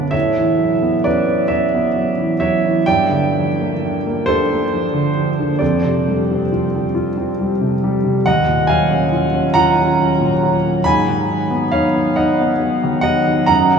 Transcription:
0.00 0.17 F#2 soft
0.00 0.16 D3 soft
0.00 0.16 B3 soft
0.00 0.16 C#4 soft
0.00 0.16 B4 medium
0.00 0.13 D5 medium
0.11 2.81 A2 medium
0.11 1.01 C#5 medium
0.11 1.05 E5 medium
0.36 0.74 E3 soft
0.58 0.96 F#3 soft
0.82 1.19 B3 soft
1.04 1.42 C#4 soft
1.04 1.47 B4 medium
1.04 1.50 D5 medium
1.27 1.63 B3 soft
1.48 1.86 C#4 soft
1.48 2.35 C#5 medium
1.48 2.38 E5 medium
1.74 2.09 B3 soft
1.96 2.31 F#3 soft
2.17 2.54 E3 soft
2.40 2.77 F#3 soft
2.40 2.83 C#5 medium
2.40 2.86 E5 medium
2.65 2.87 E3 soft
2.86 5.58 G2 medium
2.86 4.24 D5 medium
2.86 4.27 G5 loud
3.09 3.48 D3 soft
3.35 3.72 F3 soft
3.60 3.97 A#3 soft
3.85 4.20 D4 soft
4.07 4.42 A#3 soft
4.26 4.64 D4 soft
4.26 5.57 A4 medium
4.26 5.60 C5 medium
4.50 4.85 A#3 soft
4.73 5.08 F3 soft
4.93 5.29 D3 soft
5.17 5.52 F3 soft
5.40 5.62 D3 soft
5.59 8.20 F2 medium
5.59 6.45 A4 medium
5.59 6.49 D5 medium
5.85 6.20 C3 soft
6.08 6.42 G3 soft
6.31 6.65 C4 soft
6.52 6.85 F4 soft
6.75 7.08 C4 soft
6.95 7.29 F4 medium
7.17 7.51 C4 soft
7.41 7.74 G3 soft
7.61 7.95 C3 soft
7.84 8.17 G3 medium
8.04 8.25 C3 soft
8.26 10.82 D#2 medium
8.26 8.66 D#5 medium
8.26 8.68 F#5 loud
8.48 8.81 A#2 soft
8.67 9.03 F#3 soft
8.67 9.51 F5 medium
8.67 9.54 G#5 medium
8.90 9.24 C#4 soft
9.12 9.46 F4 soft
9.33 9.68 C#4 soft
9.54 9.90 F4 medium
9.54 10.81 F#5 medium
9.54 10.84 A#5 loud
9.77 10.11 C#4 soft
9.99 10.33 F#3 soft
10.20 10.54 A#2 soft
10.43 10.77 F#3 medium
10.65 10.86 A#2 soft
10.84 13.47 G#2 medium
10.84 11.69 G#5 medium
10.84 11.72 B5 loud
11.08 11.43 D#3 soft
11.30 11.64 F#3 soft
11.50 11.85 B3 soft
11.72 12.08 D#4 soft
11.72 12.13 C#5 medium
11.72 12.16 F5 medium
11.94 12.29 B3 soft
12.16 12.52 D#4 medium
12.16 13.01 D#5 medium
12.16 13.00 F#5 medium
12.40 12.74 B3 soft
12.60 12.96 F#3 soft
12.83 13.19 D#3 soft
13.01 13.40 F#3 soft
13.01 13.46 D#5 medium
13.01 13.46 F#5 loud
13.27 13.50 D#3 soft
13.46 13.78 F#2 medium
13.46 13.78 F#5 medium
13.46 13.78 A#5 loud
13.73 13.78 C#3 soft

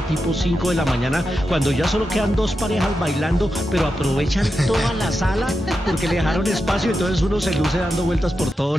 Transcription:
0.00 0.13 C#2 loud
0.00 8.52 C#3 medium
0.00 8.52 F#3 medium
0.00 8.52 A3 medium
0.00 3.29 B3 medium
0.00 8.52 E4 medium
0.00 8.52 A4 medium
0.00 8.52 C#5 medium
0.00 3.64 E5 medium
0.05 0.11 F#2 medium
0.16 0.62 F#1 medium
0.16 0.30 F#2 medium
0.16 open hi-hat medium
0.29 0.39 F#3 medium
0.40 0.51 F#3 loud
0.40 kick loud
0.53 0.66 F#2 loud
0.65 0.75 F#1 medium
0.65 0.75 E3 medium
0.65 open hi-hat loud
0.77 0.87 E1 loud
0.77 0.84 F#2 loud
0.88 0.96 F#2 medium
0.88 kick loud
0.88 clap loud
1.01 1.47 F#1 loud
1.01 1.15 F#2 medium
1.13 1.23 F#3 medium
1.13 open hi-hat medium
1.25 1.35 F#3 loud
1.37 1.51 F#2 loud
1.37 kick loud
1.49 1.60 E1 loud
1.49 1.59 E3 medium
1.49 clap soft
1.61 2.07 C#2 medium
1.61 1.68 F#2 loud
1.61 open hi-hat loud
1.74 1.80 F#2 medium
1.85 2.00 F#2 medium
1.85 kick loud
1.85 clap loud
1.98 2.08 F#3 medium
2.10 2.34 F#1 loud
2.10 2.20 F#3 loud
2.10 open hi-hat medium
2.22 2.36 F#2 loud
2.34 2.68 F#1 medium
2.34 2.44 E3 medium
2.34 kick loud
2.34 swell medium
2.47 2.53 F#2 loud
2.58 2.69 F#2 medium
2.58 open hi-hat loud
2.71 3.28 F#2 medium
2.71 2.77 F#3 medium
2.82 2.96 C#3 medium
2.82 kick loud
2.82 clap loud
2.95 3.01 F#2 medium
3.07 3.21 F#2 medium
3.07 open hi-hat medium
3.19 3.26 F#3 loud
3.31 3.52 F#1 loud
3.31 3.45 F#2 loud
3.31 8.52 E4 medium
3.31 kick loud
3.43 3.53 E3 medium
3.55 4.01 C#2 loud
3.55 3.62 F#2 loud
3.55 4.49 A3 medium
3.55 4.49 E4 medium
3.55 4.49 F#4 medium
3.55 4.49 C#5 medium
3.55 open hi-hat loud
3.62 8.52 F#5 medium
3.68 3.74 F#2 medium
3.79 3.93 F#2 medium
3.79 kick loud
3.79 clap loud
3.92 4.05 C#3 medium
4.04 4.49 F#1 loud
4.04 4.14 F#3 loud
4.04 open hi-hat medium
4.16 4.29 F#2 loud
4.28 4.38 E3 medium
4.28 kick loud
4.40 4.47 F#2 loud
4.52 4.62 F#1 medium
4.52 4.59 F#2 medium
4.52 4.63 A3 medium
4.52 4.63 E4 medium
4.52 4.63 F#4 medium
4.52 4.63 C#5 medium
4.52 open hi-hat loud
4.64 4.74 E1 loud
4.64 4.78 F#2 medium
4.64 4.98 A3 medium
4.64 4.98 E4 medium
4.64 4.98 F#4 medium
4.64 4.98 C#5 loud
4.76 4.90 C#3 medium
4.76 kick loud
4.76 clap loud
4.88 5.34 F#1 loud
4.88 4.98 F#3 loud
5.00 5.14 F#2 loud
5.00 5.19 A3 medium
5.00 5.19 E4 medium
5.00 5.19 F#4 medium
5.00 5.19 C#5 medium
5.00 open hi-hat medium
5.13 5.22 E3 medium
5.24 5.31 F#2 loud
5.24 kick loud
5.37 5.47 E1 loud
5.37 5.43 F#2 medium
5.37 clap soft
5.49 5.94 C#2 loud
5.49 5.63 F#2 medium
5.49 5.67 A3 medium
5.49 5.67 E4 medium
5.49 5.67 F#4 medium
5.49 5.67 C#5 medium
5.49 open hi-hat loud
5.61 5.74 C#3 medium
5.72 5.83 F#3 loud
5.72 kick loud
5.72 clap loud
5.85 5.99 F#2 loud
5.97 6.43 F#1 loud
5.97 6.07 E3 medium
5.97 open hi-hat loud
6.10 6.16 F#2 loud
6.21 6.28 F#2 medium
6.21 6.43 A3 medium
6.21 6.43 E4 medium
6.21 6.43 F#4 medium
6.21 6.43 C#5 loud
6.21 kick loud
6.34 6.47 F#2 medium
6.45 6.59 C#3 medium
6.45 6.57 A3 medium
6.45 6.57 E4 medium
6.45 6.57 F#4 medium
6.45 6.57 C#5 medium
6.45 open hi-hat loud
6.58 7.15 F#1 medium
6.58 6.68 F#3 loud
6.69 6.84 F#2 loud
6.69 kick loud
6.69 clap loud
6.82 6.92 E3 medium
6.82 7.39 A3 medium
6.82 7.39 E4 medium
6.82 7.39 F#4 medium
6.82 7.39 C#5 loud
6.94 7.01 F#2 loud
6.94 open hi-hat medium
7.06 7.13 F#2 medium
7.18 7.39 F#1 medium
7.18 7.32 F#2 medium
7.18 kick loud
7.31 7.44 C#3 medium
7.42 7.88 C#2 loud
7.42 7.53 F#3 loud
7.42 8.36 A3 medium
7.42 8.36 E4 medium
7.42 8.36 F#4 medium
7.42 8.36 C#5 medium
7.42 open hi-hat loud
7.55 7.68 F#2 loud
7.66 7.77 E3 medium
7.66 kick loud
7.66 clap loud
7.79 7.85 F#2 loud
7.91 8.36 F#1 loud
7.91 7.98 F#2 medium
7.91 open hi-hat loud
8.03 8.16 F#2 medium
8.15 8.29 C#3 medium
8.15 kick loud
8.27 8.37 F#3 loud
8.39 8.50 F#1 medium
8.39 8.52 F#2 loud
8.39 8.50 A3 medium
8.39 8.50 E4 medium
8.39 8.50 F#4 medium
8.39 8.50 C#5 medium
8.39 open hi-hat loud

